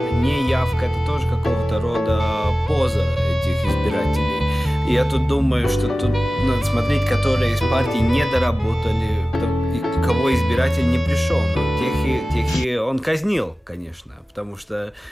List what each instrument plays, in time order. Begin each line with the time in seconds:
Already playing: upright piano B2 E4 G4
0.00 soprano saxophone A4, upright piano B4
0.12 picked electric bass E1
0.23 soprano saxophone B4
0.47 picked electric bass E1, soprano saxophone B4
0.72 picked electric bass E1, soprano saxophone A4
0.96 picked electric bass E1
1.21 picked electric bass E1
1.44 picked electric bass E1, upright piano E3 E4 A4 C#5
1.94 upright piano E4 A4 C#5
2.09 picked electric bass E1
2.20 soprano saxophone A4
2.44 picked electric bass E1
2.67 picked electric bass E1, soprano saxophone C#5
2.93 picked electric bass E1
3.16 picked electric bass E1, soprano saxophone C#5
3.43 picked electric bass E1
3.64 picked electric bass D2, upright piano A2 D4 G4, soprano saxophone B4
3.68 upright piano C5
3.90 upright piano D4 G4 C5, soprano saxophone A4
4.05 picked electric bass D2
4.15 soprano saxophone B4
4.40 picked electric bass D2, soprano saxophone B4
4.65 picked electric bass D2, soprano saxophone A4
4.90 picked electric bass D2
5.15 picked electric bass D2
5.40 picked electric bass D2
5.63 picked electric bass G1, upright piano G2 D3 F#4 G4 B4
5.88 upright piano F#4 G4 D5
6.03 picked electric bass G1
6.14 soprano saxophone B4
6.38 picked electric bass G1
6.62 picked electric bass G1, soprano saxophone D5
6.88 picked electric bass G1
7.11 picked electric bass G1, soprano saxophone D5
7.36 picked electric bass G1
7.61 picked electric bass E1, upright piano B2 E4 G4 B4, soprano saxophone B4
7.85 upright piano E4 G4 D5, soprano saxophone A4
8.00 picked electric bass E1
8.09 soprano saxophone B4
8.35 picked electric bass E1, soprano saxophone B4
8.59 picked electric bass E1, soprano saxophone A4
8.85 picked electric bass E1
9.09 picked electric bass E1
9.33 picked electric bass E1, upright piano E3 C#4 E4 A4
9.82 upright piano C#4 E4 A4
9.97 picked electric bass E2
10.10 soprano saxophone B4
10.32 picked electric bass E2
10.57 picked electric bass E2, soprano saxophone C#5
10.82 picked electric bass E2
11.06 picked electric bass E2, soprano saxophone C#5
11.31 picked electric bass E2
11.55 picked electric bass D2, upright piano A2 D4 F#4 A4, soprano saxophone B4
11.80 upright piano D4 F#4 A4
11.94 picked electric bass D2
12.06 soprano saxophone A4
12.30 picked electric bass D2
12.54 picked electric bass D2, snare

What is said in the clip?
Это не явка, это тоже какого-то рода поза этих избирателей. И я тут думаю, что тут надо смотреть, которые из партий не доработали, и кого избиратель не пришел. Но тех и, тех и он казнил, конечно, потому что